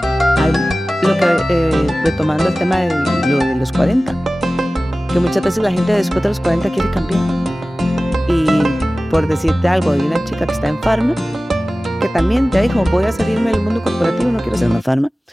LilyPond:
<<
  \new Staff \with { instrumentName = "Mandolin" } { \time 4/4 \key f \major \tempo 4 = 178 e''8 f''8 g''8 aes''8 g''8 e''8 d''8 f''8 | e''4 r8 a''8 g''8 c''8 e''8 g''8 | a''8 f''8 e''8 g''8 a''8 r4. | r1 |
r1 | r1 | r1 | r1 |
r1 | r1 | r1 | }
  \new Staff \with { instrumentName = "Resonator guitar played with a steel bar" } { \time 4/4 \key f \major g'1~ | g'1 | f'2.~ f'8 r8 | r1 |
r1 | r1 | r1 | r1 |
r1 | r1 | r1 | }
  \new Staff \with { instrumentName = "Five-string banjo" } { \time 4/4 \key f \major << { r4 <c' e' g'>8 r4. <c' e' g'>8 r8 | r4 <c' e' g'>8 r4. <c' e' g'>8 r8 | r4 <c' f'>8 r4. <c' f'>8 r8 | r8 d''8 c''8 c''8 a'4. g'8 |
a'4 r4 a'4 c''4 | a'8 f'2~ f'8 r8 c''8 | c''4 e''16. b'32 c''8 a'4 r4 | r4. c''8 c''4 d''8 c''8 |
bes'4 r4 d''4 bes'8 c''8~ | c''8 a'8 r2. | c''4 g'8 a'4 c''8 r4 | } \\ { r1 | r1 | r1 | f'4. r4 f'8 c'4~ |
c'8 f'8 c'8 f'4 f'4 f'8~ | f'4 c'8 f'8 f'8 f'8 f'4 | r8 e'4. r8 g'8 bes'8 c'8 | c'8 f'8 f'4. f'4. |
r8 d'8 f'8 d'4 f'4. | c'4 c'8 g'8 bes'8 e'8 g'8 bes'8 | r8 f'4. f'4 f'8 f'8 | } >> }
  \new Staff \with { instrumentName = "Steel-string acoustic guitar" } { \time 4/4 \key f \major << { r4 <e g c' e'>4 r4 <e g c' e'>8 <c' e'>8 | r4 <e g c' e'>8 <c' e'>8 r4 <e g c' e'>8 <c' e'>8 | r4 <f a c' f'>8 <c' f'>8 r4 <f a c' f'>8 <c' f'>8 | r4 <f a c' f'>8 <c' f'>8 r4 <f a c' f'>8 <c' f'>8 |
r4 <f a c' f'>8 <c' f'>8 r4 <f a c' f'>8 <c' f'>8 | r4 <f a c' f'>8 <c' f'>8 r4 <f a c' f'>4 | r4 <e g c' e'>8 <c' e'>8 r2 | r4 <f a c' f'>4 r2 |
r4 <d bes d' f'>8 <d' f'>8 r2 | r4 <e g c' e'>4 r4 <e g c' e'>8 <c' e'>8 | r4 <f a c' f'>4 r4 <f a c' f'>4 | } \\ { c2 g,2 | c2 g,2 | f,2 c2 | f,2 c2 |
f,2 c2 | f,2 c2 | c2 a,4 g,4 | f,2 g,4 a,4 |
bes,2 a,4 bes,4 | c2 g,2 | f,2 c2 | } >> }
  \new Staff \with { instrumentName = "Upright bass" } { \clef bass \time 4/4 \key f \major c,2 g,2 | c,2 d,4 e,4 | f,2 c,2 | f,,2 c,2 |
f,,2 c,2 | f,,4 g,,4 a,,4 bes,,4 | c,4 c,4 d,4 e,4 | f,2 c,2 |
bes,,2 f,2 | c,4 c,4 d,4 e,4 | f,2 c,2 | }
>>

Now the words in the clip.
hay lo que, eh, retomando el tema de lo de los 40, que muchas veces la gente después de los 40 quiere cambiar. Y por decirte algo, hay una chica que está en farma, que también ya dijo, voy a salirme del mundo corporativo, no quiero ser más farma.